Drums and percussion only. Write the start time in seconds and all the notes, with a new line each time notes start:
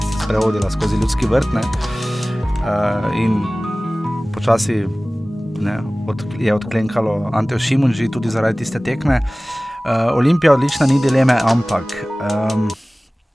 0.02 closed hi-hat
0.12 closed hi-hat
0.22 clap, closed hi-hat
0.41 closed hi-hat
0.62 kick, closed hi-hat
0.82 clap, open hi-hat
1.02 kick, closed hi-hat
1.22 closed hi-hat
1.42 closed hi-hat
1.63 closed hi-hat
1.73 kick, closed hi-hat
1.83 clap, closed hi-hat
2.02 closed hi-hat
2.23 closed hi-hat
2.43 kick
4.24 closed hi-hat
4.44 closed hi-hat
4.64 closed hi-hat
4.85 closed hi-hat
4.95 closed hi-hat
5.05 closed hi-hat
5.25 closed hi-hat
5.45 closed hi-hat
5.85 closed hi-hat
6.05 closed hi-hat
6.26 closed hi-hat
6.46 closed hi-hat
6.56 closed hi-hat
6.66 clap, closed hi-hat
6.86 closed hi-hat
7.06 closed hi-hat
7.26 clap
7.47 closed hi-hat
7.67 closed hi-hat
7.87 closed hi-hat
8.07 closed hi-hat
8.18 closed hi-hat
8.27 clap, closed hi-hat
8.47 closed hi-hat
8.67 closed hi-hat
9.08 kick, snare
10.69 closed hi-hat, crash
10.89 closed hi-hat
11.09 closed hi-hat
11.29 closed hi-hat
11.40 closed hi-hat
11.49 clap, closed hi-hat
11.69 closed hi-hat
11.89 closed hi-hat
12.30 closed hi-hat
12.50 closed hi-hat
12.70 closed hi-hat